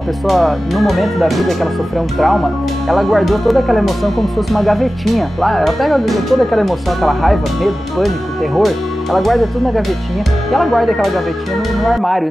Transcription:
Already playing: tonewheel organ C#2
0.29 hi-hat pedal, ride
0.71 tonewheel organ G#4, ride
0.89 tonewheel organ F2 A#4, kick, ride
1.30 tonewheel organ G#4, snare, ride
1.49 hi-hat pedal
1.91 tonewheel organ B1
2.09 tonewheel organ C#2 F4, kick, ride
2.53 tonewheel organ C#4
2.68 tonewheel organ C#4, hi-hat pedal, ride
3.01 tonewheel organ C#4
3.09 tonewheel organ F2 D#4
3.28 tonewheel organ A#1 F4, kick, ride
3.88 hi-hat pedal, ride
4.47 tonewheel organ F1, kick, ride
5.07 hi-hat pedal, ride
5.49 tonewheel organ G#4
5.66 tonewheel organ D#2 A#4, kick, ride
6.08 tonewheel organ G#4, snare, ride
6.26 hi-hat pedal
6.68 tonewheel organ C#2, ride
6.86 tonewheel organ A#1 F#4, kick, snare, ride
7.19 tonewheel organ D4
7.27 tonewheel organ D#4, kick
7.46 tonewheel organ C#4, hi-hat pedal, ride
7.67 tonewheel organ C#2
7.87 tonewheel organ D2 D#4, ride
8.05 tonewheel organ D#2 F#4, kick, ride
8.65 hi-hat pedal, ride
9.06 ride
9.25 tonewheel organ A#1, kick, ride
9.85 hi-hat pedal, ride
10.26 tonewheel organ A#1 G#4, kick, ride
10.45 tonewheel organ D#2
10.88 tonewheel organ A#4
11.04 tonewheel organ G#4, hi-hat pedal, ride
11.46 tonewheel organ A#4, ride
11.65 tonewheel organ A#1, kick, ride

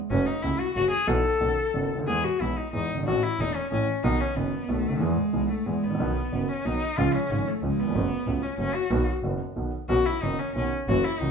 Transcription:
0.10 double bass F#1, upright piano F#2 C#3 F#3 A3 F#4, cello C#4
0.26 cello D#4
0.42 upright piano C#2 C#3 F#3 A3 F#4, double bass C#2, cello E4
0.59 cello F#4
0.75 double bass F#1, upright piano F#2 C#3 F#3 A3 F#4, cello F#4
0.91 cello G#4
1.07 upright piano B1 B2 E3 F#3 B3 F#4, double bass B1, cello A4
1.41 double bass B1, upright piano B1 B2 D#3 B3 C#4 F#4
1.74 upright piano F#1 F#2 D#3 B3 C#4 F#4, double bass F#1
1.91 double bass D2
1.95 upright piano C#2
1.99 upright piano D2
2.03 upright piano D#2, cello G#4
2.07 double bass E2, upright piano E2 E3 G#3 B3 G#4
2.24 cello F#4
2.40 double bass B1, upright piano B1 B2 E3 G#3 B3 G#4, cello E4
2.57 cello D#4
2.73 upright piano E2 E3 G#3 B3 G#4, double bass E2, cello D#4
2.90 double bass G1
2.94 upright piano F#1
2.98 upright piano G1
3.03 upright piano G#1, double bass A1, cello F#4
3.08 upright piano A1 A2 E3 A3 C#4 A4
3.23 cello E4
3.39 double bass E1, upright piano E1 E2 E3 A3 C#4 A4, cello D#4
3.55 cello C#4
3.71 upright piano A1 A2 E3 A3 C#4 A4, double bass A1, cello C#4
4.03 upright piano B1 B2 D#3 F#3 B3 F#4, double bass B1, cello D#4
4.20 cello C#4
4.36 upright piano F#1 F#2 D#3 F#3 B3 F#4, double bass F#1, cello B3
4.68 double bass B1, upright piano B1 B2 D#3 F#3 B3 F#4, cello A3
4.85 upright piano C#2, double bass D2
4.92 upright piano D2
4.97 upright piano D#2 E2 E3 G#3 B3 G#4, double bass E2
5.02 cello G#3
5.33 double bass B1, upright piano B1 B2 E3 G#3 B3 G#4
5.50 cello A3
5.66 upright piano E2 E3 G#3 B3 G#4, double bass E2, cello G#3
5.83 upright piano G#1, double bass A1, cello B3
5.91 upright piano A1
5.95 upright piano A#1
6.00 double bass B1, upright piano B1 B2 D#3 F#3 B3 F#4
6.32 upright piano F#1 F#2 D#3 F#3 B3 F#4, double bass F#1
6.49 cello C#4
6.65 upright piano B1 B2 D#3 F#3 B3 F#4, double bass B1, cello D#4
6.97 upright piano C#2 C#3 F3 G#3 F4, double bass C#2, cello F4
7.14 cello C#4
7.30 upright piano G#1 G#2 C#3 F3 G#3 F4, double bass G#1
7.47 cello A3
7.62 double bass C#2, upright piano C#2 C#3 F3 G#3 F4, cello G#3
7.80 upright piano D#2, cello B3
7.87 upright piano E2 F2
7.94 double bass F#1, upright piano F#2 C#3 F#3 A3 F#4
8.26 double bass C#2, upright piano C#2 C#3 F#3 A3 F#4
8.42 cello C#4
8.58 double bass F#1, upright piano F#2 C#3 F#3 A3 F#4, cello C#4
8.75 cello F#4
8.90 upright piano B1 B2 D#3 F#3 B3 F#4, double bass B1
9.23 double bass F#1, upright piano F#1 F#2 D#3 F#3 B3 F#4
9.56 upright piano B1 B2 D#3 F#3 B3 F#4, double bass B1
9.89 upright piano B1 B2 D#3 B3 C#4 F#4, double bass B1, cello F#4
10.06 cello E4
10.22 double bass F#1, upright piano F#1 F#2 D#3 B3 C#4 F#4, cello D#4
10.39 cello C#4
10.55 double bass B1, upright piano B1 B2 D#3 B3 C#4 F#4, cello C#4
10.87 double bass F#1, upright piano F#2 E3 F#3 A#3 C#4 F#4, cello F#4
11.04 cello E4
11.19 double bass C#2, upright piano C#2 C#3 E3 A#3 C#4 F#4, cello D#4

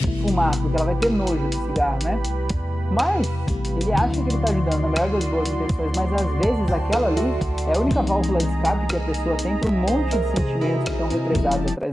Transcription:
0.00 808-style bass A1, fm electric piano C3 G3 A3, analog synth pad G4 B4 B5, kick, closed hi-hat
0.06 fm electric piano B3 E4
0.28 closed hi-hat
0.53 closed hi-hat
0.78 closed hi-hat
1.02 cross-stick, closed hi-hat
1.27 closed hi-hat
1.52 closed hi-hat
1.76 808-style bass A1, kick, closed hi-hat
2.01 closed hi-hat
2.25 808-style bass C2, closed hi-hat
2.49 808-style bass E2, kick, closed hi-hat
2.99 cross-stick, closed hi-hat
3.24 closed hi-hat
3.46 808-style bass A1, fm electric piano C3 G3 A3 B3 G4, kick, closed hi-hat
3.65 closed hi-hat
3.81 closed hi-hat
3.94 808-style bass D2, fm electric piano D3 F#3 A3, analog synth pad F#4 D5 C6, kick, closed hi-hat
3.99 fm electric piano C4 E4
4.14 closed hi-hat
4.30 closed hi-hat
4.47 closed hi-hat
4.72 closed hi-hat
4.96 cross-stick, closed hi-hat
5.21 closed hi-hat
5.45 closed hi-hat
5.69 808-style bass D2, kick, closed hi-hat
5.94 closed hi-hat
6.18 closed hi-hat
6.43 808-style bass D2, nylon-string guitar D5, fm electric piano A5, kick, closed hi-hat
6.68 nylon-string guitar C5, fm electric piano G5, kick
6.92 nylon-string guitar A4, fm electric piano F#5, cross-stick, closed hi-hat
7.17 nylon-string guitar F#4, fm electric piano E5, closed hi-hat
7.41 808-style bass D2, kick, closed hi-hat
7.58 closed hi-hat
7.74 closed hi-hat
7.87 808-style bass C2, fm electric piano E3 G#3 A#3, analog synth pad G#4 D#5 A#5, kick, closed hi-hat
7.93 fm electric piano C4 D#4
8.07 closed hi-hat
8.24 closed hi-hat
8.40 closed hi-hat
8.65 closed hi-hat
8.89 cross-stick, closed hi-hat
9.14 closed hi-hat
9.39 closed hi-hat
9.63 808-style bass C2, nylon-string guitar E5, kick, closed hi-hat
9.87 nylon-string guitar C5, closed hi-hat
10.11 nylon-string guitar A#4, fm electric piano C5 E5, closed hi-hat
10.36 808-style bass C3, nylon-string guitar G#4, fm electric piano G#4 C5, kick, closed hi-hat
10.61 nylon-string guitar E4, fm electric piano F#4 A#4
10.86 808-style bass A#1, fm electric piano G#4, cross-stick, closed hi-hat
11.10 808-style bass C3, fm electric piano C4 E4, closed hi-hat
11.31 808-style bass F1, fm electric piano F3 G3 A3, analog synth pad G4 A5, kick, closed hi-hat
11.37 fm electric piano C4 E4
11.51 closed hi-hat
11.68 closed hi-hat

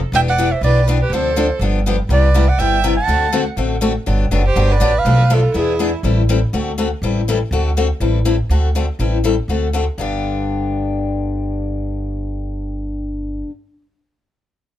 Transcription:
0.12 upright bass E1, steel-string acoustic guitar E3 B3 D4 G4, violin E5, clarinet G5
0.28 violin D5, clarinet F#5
0.38 steel-string acoustic guitar E3 B3 D4 G4
0.52 violin C5, clarinet E5
0.61 upright bass B1, steel-string acoustic guitar E3 B3 D4 G4, violin B4, clarinet D5
0.88 steel-string acoustic guitar E3 B3 D4 G4
1.01 violin G4, clarinet B4
1.10 upright bass D2, steel-string acoustic guitar D3 F3 C4, violin A4, clarinet C5
1.14 steel-string acoustic guitar D4 A4
1.36 steel-string acoustic guitar D3 F3 C4 D4 A4
1.59 upright bass G1, steel-string acoustic guitar D3 F3 B3 D4 G4
1.86 steel-string acoustic guitar D3 F3 B3 D4 G4
2.09 upright bass C2, steel-string acoustic guitar C3 G3 B3 E4 G4, violin B4, clarinet D5
2.34 steel-string acoustic guitar C3 G3 B3 E4 G4
2.48 violin D5, clarinet F#5
2.58 upright bass G1, steel-string acoustic guitar C3 G3 B3 E4 G4, violin E5, clarinet G5
2.84 steel-string acoustic guitar C3 G3 B3 E4 G4
2.97 violin F#5, clarinet A5
3.08 upright bass D2, steel-string acoustic guitar D3 A3 C4 F#4 A4
3.33 steel-string acoustic guitar D3 A3 C4 F#4 A4
3.56 upright bass A1, steel-string acoustic guitar D3 A3 C4 F#4 A4
3.81 steel-string acoustic guitar D3 A3 C4 F#4 A4
4.06 upright bass G1, steel-string acoustic guitar D3 F#3 B3 D4 G4
4.31 upright bass F#1, steel-string acoustic guitar D3 F#3 B3 D4 G4
4.46 violin G4, clarinet C5
4.56 upright bass G1, steel-string acoustic guitar D3 F#3 B3 D4 G4
4.72 violin B4, clarinet D5
4.80 upright bass A1, steel-string acoustic guitar D3 F#3 B3 D4 G4
4.96 violin B4, clarinet F5
5.05 upright bass B1, steel-string acoustic guitar B2 F3 A3 D4 A4
5.30 steel-string acoustic guitar B2 F3 A3 D4 A4, violin F4
5.34 clarinet A4
5.54 upright bass E2, steel-string acoustic guitar E3 B3 D4 G#4, violin E4, clarinet G#4
5.79 steel-string acoustic guitar E3 B3 D4 G#4
6.03 upright bass A1, steel-string acoustic guitar E3 G3 C4 E4 A4
6.29 steel-string acoustic guitar E3 G3 C4 E4 A4
6.53 upright bass D2, steel-string acoustic guitar D3 A3 C4 F#4 A4
6.78 steel-string acoustic guitar D3 A3 C4 F#4 A4
7.02 upright bass A1, steel-string acoustic guitar E3 G3 C4 E4 A4
7.28 steel-string acoustic guitar E3 G3 C4 E4 A4
7.51 upright bass D2, steel-string acoustic guitar D3 A3 C4 F#4 A4
7.77 steel-string acoustic guitar D3 A3 C4 F#4 A4
8.00 upright bass A1, steel-string acoustic guitar E3 G3 C4 E4 A4
8.25 steel-string acoustic guitar E3 G3 C4 E4 A4
8.49 upright bass D2, steel-string acoustic guitar D3 A3 C4 F#4 A4
8.75 steel-string acoustic guitar D3 A3 C4 F#4 A4
8.99 upright bass A1, steel-string acoustic guitar E3 G3 C4 E4 A4
9.24 steel-string acoustic guitar E3 G3 C4 E4 A4
9.48 upright bass D2, steel-string acoustic guitar D3 A3 C4 F#4 A4
9.73 steel-string acoustic guitar D3 A3 C4 F#4 A4
9.98 upright bass G1, steel-string acoustic guitar G2 D3 B3 D4 G4

